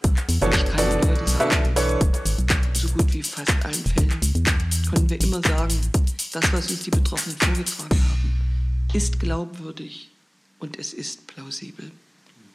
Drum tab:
CC |----------------|----------------|----------------|----------------|
HH |xxoxxxoxxxoxxxox|xxoxxxoxxxoxxxox|xxoxxxoxxxoxxxox|xxoxxxoxxxoxxxox|
SH |xxxxx-xxx-xxx-xx|xxxxx-xxx-xxx-xx|xxxxx-xxx-xxx-xx|xxxxxxxxxxxxxxxx|
CP |-x--x-------x---|----x-------x---|-x--x-------x---|----x-----x-x---|
BD |o---o---o---o---|o---o---o---o---|o---o---o---o---|o---o---o---o---|

CC |x---------------|----------------|
HH |----------------|----------------|
SH |----------------|----------------|
CP |----------------|----------------|
BD |o---------------|----------------|